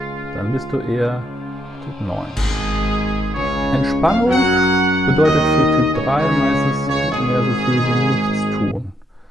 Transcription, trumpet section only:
0.00 1.84 F4 medium
2.37 3.31 G#4 loud
3.34 4.02 C#5 loud
4.06 4.17 F5 loud
4.30 5.19 F#5 loud
5.24 5.90 D#5 loud
5.95 6.17 C#5 medium
6.18 6.84 C#5 loud
6.89 7.11 C#5 loud
7.12 8.72 G#4 loud

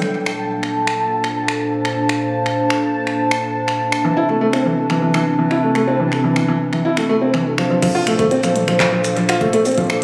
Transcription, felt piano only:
4.05 4.12 E3 medium
4.17 4.24 E4 loud
4.29 4.33 A3 medium
4.41 4.45 A3 loud
4.53 4.61 C4 medium
4.65 4.73 E3 medium
4.90 5.01 E3 medium
5.02 5.09 E3 medium
5.14 5.21 E3 loud
5.39 5.46 E3 medium
5.51 5.58 E4 loud
5.63 5.67 A3 medium
5.75 5.80 A3 medium
5.87 5.95 C4 medium
6.00 6.07 E3 medium
6.24 6.35 E3 medium
6.36 6.43 E3 medium
6.48 6.56 E3 loud
6.73 6.80 E3 medium
6.85 6.92 E4 loud
6.97 7.02 A3 medium
7.09 7.14 A3 loud
7.22 7.29 C4 medium
7.34 7.41 E3 medium
7.58 7.69 F3 medium
7.70 7.78 F3 medium
7.83 7.90 F3 medium
7.95 8.02 F4 loud
8.07 8.11 A3 medium
8.19 8.23 A3 loud
8.31 8.39 C4 medium
8.44 8.51 F3 medium
8.68 8.79 F3 medium
8.80 8.87 F3 medium
8.92 9.00 F3 medium
9.17 9.24 F3 medium
9.29 9.36 F4 loud
9.41 9.45 A3 medium
9.53 9.58 A3 loud
9.65 9.73 C4 medium
9.78 9.85 F3 medium

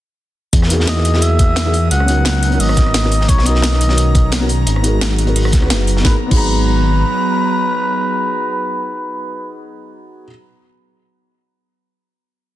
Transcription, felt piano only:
0.67 1.09 A#3 medium
0.67 1.11 D#4 medium
0.67 1.12 E4 medium
0.72 1.13 F#4 medium
0.72 1.13 G#4 medium
1.11 1.62 A#3 medium
1.11 1.63 B3 medium
1.11 1.64 E4 medium
1.16 1.64 F#4 medium
1.16 1.65 G#4 medium
1.64 1.71 A#3 medium
1.64 1.71 D#4 medium
1.64 1.72 E4 medium
1.64 1.72 F#4 medium
1.64 1.73 G#4 medium
2.05 2.47 B3 medium
2.05 2.49 C#4 medium
2.05 2.50 D#4 medium
2.10 2.51 F#4 medium
2.10 2.52 A#4 medium
2.49 3.00 B3 medium
2.49 3.01 C#4 medium
2.49 3.02 D#4 medium
2.54 3.02 F#4 medium
2.54 3.03 A#4 medium
3.02 3.09 B3 medium
3.02 3.09 C#4 medium
3.02 3.10 D#4 medium
3.02 3.10 F#4 medium
3.02 3.11 A#4 medium
3.43 3.85 B3 medium
3.43 3.87 C#4 medium
3.43 3.88 D#4 medium
3.48 3.89 F#4 medium
3.48 3.89 A#4 medium
3.86 4.38 B3 medium
3.86 4.39 C#4 medium
3.86 4.40 D#4 medium
3.92 4.40 F#4 medium
3.92 4.41 A#4 medium
4.40 4.47 B3 medium
4.40 4.47 C#4 medium
4.40 4.48 D#4 medium
4.40 4.48 F#4 medium
4.40 4.48 A#4 medium
4.81 5.24 B3 medium
4.81 5.25 D#4 medium
4.81 5.26 F#4 medium
4.86 5.27 G#4 medium
4.86 5.27 A#4 medium
5.26 5.58 B3 medium
5.26 5.59 D#4 medium
5.26 5.61 F#4 medium
5.26 5.61 G#4 medium
5.26 5.61 A#4 medium
5.59 5.98 B3 medium
5.59 6.01 D#4 medium
5.59 6.03 F#4 medium
5.64 6.05 G#4 medium
5.64 6.06 B4 medium
6.00 6.12 B3 medium
6.00 6.14 D#4 medium
6.05 6.15 F#4 medium
6.05 6.16 G#4 medium
6.10 6.18 A#4 medium
6.27 10.24 B3 medium
6.27 10.26 D#4 medium
6.32 10.27 F#4 medium
6.32 10.28 G#4 medium
6.37 10.29 A#5 loud

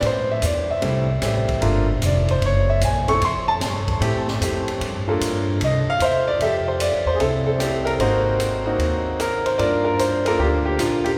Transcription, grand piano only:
0.06 0.30 C5 medium
0.32 0.43 E5 medium
0.45 0.70 D5 medium
0.71 1.59 E5 medium
0.82 1.06 G3 medium
0.82 1.06 A3 medium
0.82 1.06 C4 medium
0.82 1.06 E4 medium
1.22 1.62 G3 medium
1.22 1.59 A3 soft
1.22 1.62 C4 medium
1.22 1.62 G4 medium
1.61 1.85 A3 medium
1.61 1.85 A#3 medium
1.61 1.86 D4 medium
1.61 1.86 F4 medium
2.06 2.30 D5 medium
2.31 2.42 C5 medium
2.46 2.69 C#5 medium
2.70 2.82 E5 medium
2.85 3.09 G#5 medium
3.08 3.20 A3 medium
3.08 3.20 C4 medium
3.08 3.20 E4 medium
3.08 3.20 A4 medium
3.08 3.21 C#6 loud
3.25 3.49 C6 medium
3.48 3.56 A5 medium
4.01 4.25 A3 medium
4.01 4.25 C4 medium
4.01 4.25 E4 medium
4.01 4.25 G4 medium
4.40 4.80 A3 medium
4.40 4.81 C4 medium
4.40 4.81 E4 soft
4.40 4.81 G4 medium
5.08 5.58 A#3 medium
5.08 5.58 D4 medium
5.08 5.58 F4 medium
5.08 5.58 A4 medium
5.64 5.88 D#5 medium
5.90 6.01 F5 loud
6.02 6.28 C5 medium
6.02 6.19 E5 medium
6.28 6.41 D5 loud
6.42 7.17 G4 medium
6.42 7.17 A4 medium
6.42 6.66 E5 loud
6.68 6.80 C5 medium
6.81 7.08 D5 medium
7.07 7.17 C5 medium
7.15 7.19 G#4 medium
7.20 7.58 C4 medium
7.20 7.58 E4 medium
7.20 7.45 A4 medium
7.47 7.52 A4 medium
7.58 7.99 A3 medium
7.58 7.98 C4 soft
7.58 8.00 E4 soft
7.58 8.00 G4 medium
7.85 7.90 A#4 medium
7.99 8.61 A#3 medium
7.99 8.61 C4 medium
7.99 8.61 D#4 medium
7.99 8.61 F#4 medium
7.99 9.23 C5 medium
8.66 9.16 A#3 medium
8.66 9.17 C4 medium
8.66 9.17 D#4 medium
8.66 9.17 F#4 medium
9.20 9.47 A#4 medium
9.46 9.59 C5 medium
9.58 10.20 A#3 medium
9.58 10.20 D4 medium
9.58 10.20 F4 medium
9.58 9.83 A#4 medium
9.58 9.83 D5 medium
9.85 9.99 A#4 medium
10.00 10.24 C5 medium
10.25 10.40 A#3 medium
10.25 10.40 D4 medium
10.25 10.77 F4 medium
10.25 10.77 A4 medium
10.25 10.38 A#4 medium
10.39 11.16 A#3 medium
10.39 11.16 D4 medium
10.39 10.45 G4 medium
10.66 10.79 G4 medium
10.79 11.06 F4 medium
11.04 11.09 G4 medium

